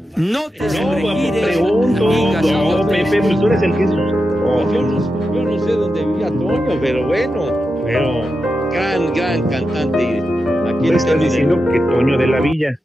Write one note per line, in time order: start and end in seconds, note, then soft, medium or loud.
0.60 2.03 D#2 soft
0.79 1.05 G3 soft
0.95 1.21 D#4 soft
1.13 1.38 D5 soft
1.27 1.53 G4 soft
1.43 1.69 D5 soft
1.59 1.85 D#4 soft
1.74 2.00 G3 soft
1.91 2.17 A#2 soft
2.05 3.45 D#2 medium
2.21 2.48 G3 soft
2.38 2.64 D#4 soft
2.54 2.80 D5 soft
2.71 2.96 G4 soft
2.87 3.13 D5 soft
3.04 3.29 D#4 soft
3.20 3.45 G3 soft
3.36 3.51 A#2 soft
3.51 4.94 F2 medium
3.66 3.92 G#3 soft
3.82 4.08 D#4 soft
3.97 4.24 C5 medium
4.13 4.40 G#4 soft
4.31 4.58 C5 soft
4.47 4.74 D#4 medium
4.66 4.92 G#3 soft
4.82 5.08 C3 soft
4.97 6.47 F2 soft
5.14 5.40 G#3 soft
5.29 5.56 D#4 soft
5.45 5.73 C5 soft
5.62 5.90 G#4 soft
5.81 6.09 C5 soft
5.99 6.27 D#4 soft
6.18 6.45 G#3 soft
6.34 6.51 C3 soft
6.49 7.95 D#2 soft
6.49 7.50 C5 medium
6.67 6.94 A#3 soft
6.83 7.10 D4 soft
7.02 7.28 G4 soft
7.16 7.44 D4 soft
7.33 7.60 G4 soft
7.47 7.76 D4 soft
7.47 7.98 D5 medium
7.67 7.93 A#3 soft
7.82 8.09 A#2 soft
7.95 9.42 D#2 soft
7.95 8.46 D#5 medium
8.12 8.40 A#3 soft
8.30 8.57 D4 soft
8.43 8.73 G4 soft
8.43 8.95 C5 medium
8.62 8.90 D4 soft
8.78 9.06 G4 soft
8.92 9.22 D4 soft
8.92 9.45 A#4 soft
9.11 9.39 A#3 soft
9.28 9.46 A#2 soft
9.45 10.89 F2 soft
9.61 9.88 G#3 soft
9.79 10.06 C4 soft
9.94 10.21 F4 soft
9.94 10.44 D#5 medium
10.12 10.38 C4 soft
10.28 10.55 F4 soft
10.46 10.73 C4 soft
10.46 10.95 D5 medium
10.62 10.88 G#3 soft
10.80 11.05 C3 soft
10.94 12.33 F2 medium
10.94 11.66 C5 medium
11.11 11.36 G#3 soft
11.27 11.52 C4 soft
11.45 11.69 F4 soft
11.59 11.84 C4 soft
11.66 11.90 A#4 medium
11.74 11.99 F4 soft
11.88 12.15 C4 soft
11.88 12.37 G#4 medium
12.08 12.32 G#3 soft
12.23 12.38 C3 soft
12.39 12.53 D#2 medium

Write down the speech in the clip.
No te No, sobregires. pregunto. No, pues, Pepe, pues tú eres el que es. Oh. Pues yo no, yo no sé dónde vivía Toño, pero bueno, pero gran, gran cantante. Y Aquí estás tema de- diciendo que Toño de la Villa.